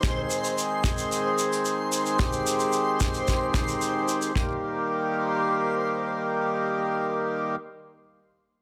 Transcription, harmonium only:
X:1
M:4/4
L:1/8
Q:1/4=111
K:Eb
V:1 name="Harmonium"
A8 | G8 | [E,G,B,G]8- | [E,G,B,G]8 |]
V:2 name="Harmonium" clef=bass
[E,A,C]8- | [E,A,C]8 | z8 | z8 |]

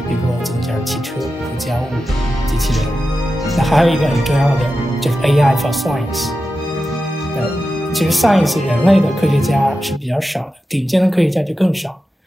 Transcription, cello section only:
X:1
M:12/8
L:1/8
Q:3/8=120
K:Eb
V:1 name="Cello section" clef=bass
F,, F,, F,, F,, F,, F,, z E,, E,, E,, E,, E,, | B,,3 E,2 E,3 F, E,2 E, | D,3 C,3 =B,,4- B,, z | B,,3 E,2 E,3 F, E,2 E, |
D,3 C,3 A,,4- A,, z |]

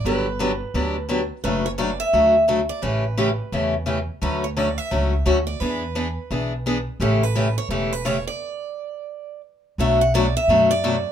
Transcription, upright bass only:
X:1
M:4/4
L:1/8
Q:"Swing" 1/4=172
K:D
V:1 name="Upright bass" clef=bass
G,,,4 D,,4 | F,,,4 D,,4 | A,,,4 E,,4 | D,,4 C,,2 D,,2 |
E,,4 B,,,4 | A,,,4 E,,,4 | z8 | [K:Bm] B,,,4 F,,4 |]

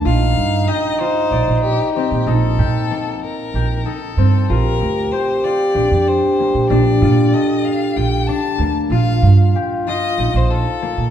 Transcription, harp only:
X:1
M:7/8
L:1/8
Q:1/4=95
K:Eblyd
V:1 name="Harp"
F2 G F d2 C | E G B,2 G E C | F2 G F D2 B, | D F A2 F D B, |
F2 G F E2 B, |]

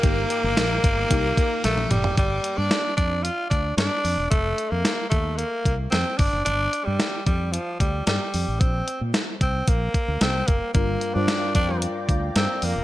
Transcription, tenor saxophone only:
X:1
M:4/4
L:1/16
Q:1/4=112
K:Gm
V:1 name="Tenor saxophone"
B,12 A,2 G,2 | G,3 D3 D2 F2 D2 D4 | A,3 B,3 A,2 B,4 C2 D2 | D3 G,3 G,2 F,2 G,2 G,4 |
C3 z3 C2 B,4 C2 B,2 | B,3 D3 D2 z4 C2 B,2 |]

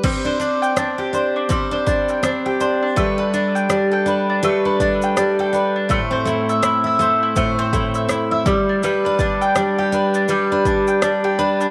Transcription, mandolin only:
X:1
M:4/4
L:1/16
Q:"Swing 16ths" 1/4=82
K:C
V:1 name="Mandolin"
G, c D g D g c D G, c D g D g c D | A, B D g D g B D A, B D g D g B D | A, c E e E e c E A, c E e E e G, D | G, B D g D g B D G, B D g D g B D |]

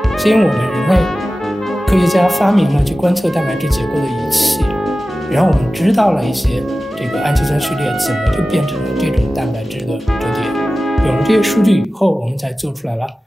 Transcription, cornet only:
X:1
M:2/4
L:1/16
Q:"Swing 16ths" 1/4=132
K:C#m
V:1 name="Cornet"
c/2 c/2 d2 e d2 c2 | F2 G A A z ^B/2 c/2 B | c6 z2 | z8 |
z8 | z8 | z8 | z8 |
z8 | z8 | z8 | G A2 G G F G2- |
G6 z2 |]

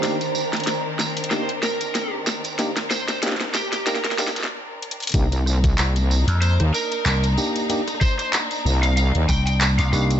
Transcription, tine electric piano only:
X:1
M:4/4
L:1/8
Q:"Swing 16ths" 1/4=94
K:Cm
V:1 name="Tine electric piano"
[B,DEG] z3 [B,DEG] z3 | [B,DEG] z [B,DEG] z [B,DEG] [B,DEG] z2 | [B,DEG] z6 [B,DEG] | [B,DEG] z6 [B,DEG] |]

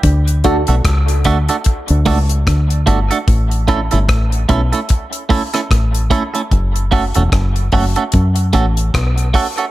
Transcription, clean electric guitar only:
X:1
M:4/4
L:1/16
Q:"Swing 16ths" 1/4=74
K:D
V:1 name="Clean electric guitar"
z2 [A,DFA] [A,DFA] z2 [A,DFA] [A,DFA] z2 [A,DFA] z3 [A,DFA] [A,DFA] | z2 [A,CEA] [A,CEA] z2 [A,CEA] [A,CEA] z2 [A,CEA] [A,CEA] z2 [A,CEA] [A,CEA] | z2 [A,CFA] [A,CFA] z2 [A,CFA] [A,CFA] z2 [A,CFA] z3 [A,CFA] [A,CFA] |]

